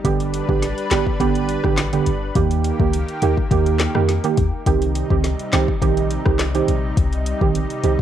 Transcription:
Already playing: analog synth pad G3
0.04 808-style bass G1, synth stab D3 B3 G4, analog synth pad D4 B4, kick, closed hi-hat
0.20 closed hi-hat
0.34 closed hi-hat
0.49 808-style bass A1, synth stab D3 B3 G4, kick
0.62 snare, closed hi-hat
0.78 closed hi-hat
0.91 808-style bass G1, synth stab D3 B3 G4, snare, clap, closed hi-hat
1.07 kick
1.20 808-style bass G1, synth stab D3 B3 G4, kick, closed hi-hat
1.35 closed hi-hat
1.49 closed hi-hat
1.64 808-style bass A1, synth stab D3 B3 G4, kick, cross-stick
1.78 snare, clap, closed hi-hat
1.93 synth stab D3 B3 G4, closed hi-hat
2.06 808-style bass G1, closed hi-hat
2.35 808-style bass D#2, synth stab D#3 A#3 G4, analog synth pad D#3 A#3 G4, kick, closed hi-hat
2.51 closed hi-hat
2.64 closed hi-hat
2.79 808-style bass C#2, synth stab D#3 A#3 G4, kick
2.93 closed hi-hat
3.08 closed hi-hat
3.22 808-style bass D#2, synth stab D#3 A#3 G4, closed hi-hat
3.37 kick
3.51 808-style bass D#2, synth stab D#3 A#3 G4, kick, closed hi-hat
3.66 closed hi-hat
3.80 snare, clap, closed hi-hat
3.95 808-style bass F2, synth stab D#3 A#3 G4, cross-stick
4.08 snare, closed hi-hat
4.24 synth stab D#3 A#3 G4, closed hi-hat
4.37 808-style bass D#2, kick, closed hi-hat
4.66 808-style bass C2, analog synth pad C3 G3 D#4, synth stab D#3 C4 G4, kick, closed hi-hat
4.82 closed hi-hat
4.95 closed hi-hat
5.10 808-style bass C#2, synth stab D#3 C4 G4, kick
5.24 snare, closed hi-hat
5.39 closed hi-hat
5.53 808-style bass C2, synth stab D#3 C4 G4, snare, clap, closed hi-hat
5.68 kick
5.82 808-style bass A#1, synth stab D#3 C4 G4, kick, closed hi-hat
5.97 closed hi-hat
6.11 closed hi-hat
6.25 808-style bass C2, synth stab D#3 C4 G4, kick, cross-stick
6.39 snare, clap, closed hi-hat
6.54 synth stab D#3 C4 G4, closed hi-hat
6.68 808-style bass A#1, closed hi-hat
6.97 808-style bass C2, kick, closed hi-hat
7.13 closed hi-hat
7.26 closed hi-hat
7.41 808-style bass A#1, synth stab D#3 C4 G4, kick
7.55 closed hi-hat
7.70 closed hi-hat
7.83 808-style bass C2, synth stab D#3 C4 G4, closed hi-hat

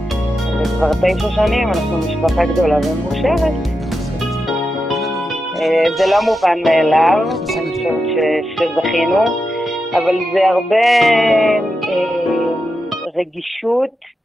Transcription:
Already playing: steel-string acoustic guitar F3 G#3 C#4 F4, upright piano G#3 C#4 F4 C#5 F5 G#5 A#5
0.11 analog synth bass A#1, steel-string acoustic guitar A#2 F3 G#3 C#4 F4, upright piano A#2 G#3 C#4 F4 A#4, clean electric guitar C#5, kick, closed hi-hat
0.38 clean electric guitar A#4, closed hi-hat
0.53 upright piano G#3 C#4 F4 A#4
0.65 steel-string acoustic guitar F3 G#3 C#4 F4, snare, clap, closed hi-hat
0.93 analog synth bass A#1, kick, closed hi-hat
1.08 snare
1.20 steel-string acoustic guitar A#2 F3 G#3 C#4 F4, clean electric guitar G#4, kick, closed hi-hat
1.46 analog synth bass C#2, upright piano G#3 C#4 F4 A#4, kick, closed hi-hat
1.74 steel-string acoustic guitar F3 G#3 C#4 F4, clean electric guitar D#4, snare, clap, closed hi-hat
2.01 analog synth bass G#1, steel-string acoustic guitar G#3 C#4 F4, closed hi-hat
2.27 analog synth bass A#1, upright piano A#2 G#3 C#4 F4 A#4, steel-string acoustic guitar A#2 F3 G#3 C#4 F4, clean electric guitar C#4, kick, closed hi-hat
2.56 closed hi-hat
2.83 steel-string acoustic guitar F3 G#3 C#4 F4, snare, clap, closed hi-hat
3.10 analog synth bass A#1, upright piano G#3 C#4 F4 G#4, closed hi-hat
3.25 upright piano G#3 C#4 F4 A#4
3.37 steel-string acoustic guitar A#2 F3 G#3 C#4 F4, kick, closed hi-hat
3.65 analog synth bass A#1, kick, closed hi-hat
3.91 analog synth bass F1, steel-string acoustic guitar F3 G#3 C#4 F4, snare, clap, closed hi-hat
4.19 analog synth bass B1, clean electric guitar G#4, closed hi-hat
4.47 upright piano C#3 C#4 F4 G#4, clean electric guitar A#4
4.74 upright piano C#4 F4 G#4
4.89 upright piano C#4 F4 G#4, clean electric guitar B4
5.30 clean electric guitar B4
5.85 clean electric guitar A#4
6.64 upright piano D#3 A#3 C#4 D#4 F#4 C#5, clean electric guitar A#4
6.92 upright piano A#3 C#4 D#4 F#4 A#4
7.08 upright piano A#3 C#4 D#4 F#4 C#5
7.49 clean electric guitar F#4
7.89 upright piano A#3 C#4 D#4 F#4 A#4
8.58 clean electric guitar G#4
8.83 upright piano A#2 D4 F4 A#4, clean electric guitar A#4
9.10 upright piano D4 F4 G#4
9.26 upright piano D4 F4 A#4, clean electric guitar A#4
9.66 clean electric guitar A#4
9.93 clean electric guitar F#4
10.20 clean electric guitar F4
11.01 upright piano D#3 A#3 C#4 D#4 F#4 C#5, clean electric guitar G#4
11.29 upright piano A#3 C#4 D#4 F#4 C#5
11.44 upright piano A#3 C#4 D#4 F#4 D#5
11.83 clean electric guitar A#4
12.25 upright piano A#3 C#4 D#4 F#4 C#5
12.92 clean electric guitar D#5

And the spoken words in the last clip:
וכבר תשע שנים אנחנו משפחה גדולה ומאושרת. איך עושים את זה? תני לנו... אה, לנו זה לא מובן מאליו, איך עושים אני את זה? חושבת ש- שזכינו, אבל זה הרבה אה, רגישות